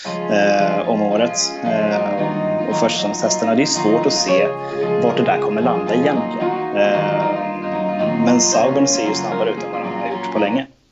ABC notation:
X:1
M:4/4
L:1/16
Q:"Swing 16ths" 1/4=113
K:Db
V:1 name="Nylon-string guitar"
z16 | z16 | d4 z2 B2 A4 z2 A2 | G6 z8 z2 |
d4 z2 B2 A4 z2 A2 |]
V:2 name="Twelve-string acoustic guitar"
[D,F,A,DF]3 [A,DF] [D,F,A,DF] [A,DF] [F,A,DF]2 [F,A,DF] [A,DF]2 [A,DF] [D,F,A,DF]2 [G,B,EF] [B,EF] | [E,G,B,EF]3 [B,EF] [E,G,B,EF] [B,EF] [G,B,EF]2 [G,B,EF] [B,EF]2 [B,EF] [E,G,B,EF]2 [G,B,EF] [B,EF] | [D,F,A,FA] [A,FA]2 [A,FA] [D,F,A,FA]2 [F,A,FA] [A,FA]2 [A,FA] [F,A,FA] [A,FA] [D,F,A,FA] [A,FA] [G,B,EF]2 | [E,G,B,EF] [B,EF]2 [B,EF] [E,G,B,EF]2 [G,B,EF] [B,EF]2 [B,EF] [G,B,EF] [B,EF] [E,G,B,EF]2 [G,B,EF]2 |
[G,B,DF] [B,DF]2 [B,DF] [G,B,DF]2 [G,B,DF] [B,DF]2 [B,DF] [G,B,DF] [B,DF] [G,B,DF]2 [G,B,DF]2 |]
V:3 name="Upright bass" clef=bass
z16 | z16 | D,,3 D,, D,,6 F,,4 E,,2 | E,,3 E,, E,,8 B,,2 F,,,2 |
G,,,3 G,,, G,,,6 B,,,4 F,,,2 |]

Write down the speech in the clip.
eh, om året. Eh, och försäsongstesterna, det är svårt att se vart det där kommer landa egentligen. Eh, men Saubern ser ju snabbare ut än vad han har gjort på länge.